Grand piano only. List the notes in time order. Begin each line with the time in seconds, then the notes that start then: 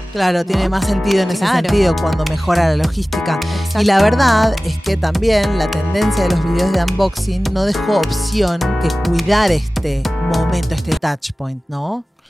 0.82 F#3 B3 D#4 A4
1.69 E3 B3 D#4 G#4
3.13 E3 B3 D#4 G#4
3.99 E3 B3 D#4 B4
5.44 E3 B3 D#4 G#4
6.01 E3 A3 C#4 G#4
7.74 E3 A3 C#4 G#4
8.61 D#3 A3 B3 F#4
10.05 D#3 A3 B3 A4
10.92 E3 B3 D#4 G#4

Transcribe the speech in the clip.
claro, ¿no? tiene más sentido en ese sentido cuando mejora la logística. Exacto. Y la verdad es que también la tendencia de los videos de unboxing no dejó opción que cuidar este momento, este touch point, ¿no?